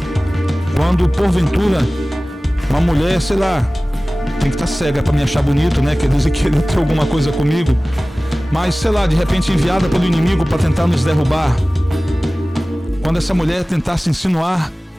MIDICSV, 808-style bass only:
0, 0, Header, 1, 2, 480
1, 0, Start_track
1, 0, Key_signature, -2, "minor"
1, 0, Tempo, 652174
1, 1800, Time_signature, 4, 2, 24, 8
1, 9968, End_track
2, 0, Start_track
2, 0, Title_t, "808-style bass"
2, 0, Program_c, 0, 38
2, 0, Note_on_c, 0, 31, 90
2, 100, Note_off_c, 0, 31, 0
2, 114, Note_on_c, 0, 41, 100
2, 576, Note_off_c, 0, 41, 0
2, 595, Note_on_c, 0, 36, 104
2, 1664, Note_off_c, 0, 36, 0
2, 1799, Note_on_c, 0, 31, 94
2, 2625, Note_off_c, 0, 31, 0
2, 2763, Note_on_c, 0, 26, 86
2, 3941, Note_off_c, 0, 26, 0
2, 3959, Note_on_c, 0, 36, 103
2, 4418, Note_off_c, 0, 36, 0
2, 4437, Note_on_c, 0, 31, 108
2, 5505, Note_off_c, 0, 31, 0
2, 5641, Note_on_c, 0, 36, 97
2, 6466, Note_off_c, 0, 36, 0
2, 6603, Note_on_c, 0, 31, 84
2, 7780, Note_off_c, 0, 31, 0
2, 7800, Note_on_c, 0, 41, 102
2, 8259, Note_off_c, 0, 41, 0
2, 8279, Note_on_c, 0, 36, 107
2, 8515, Note_off_c, 0, 36, 0
2, 8519, Note_on_c, 0, 41, 100
2, 9459, Note_off_c, 0, 41, 0
2, 9477, Note_on_c, 0, 31, 81
2, 9968, Note_off_c, 0, 31, 0
2, 9968, End_track
0, 0, End_of_file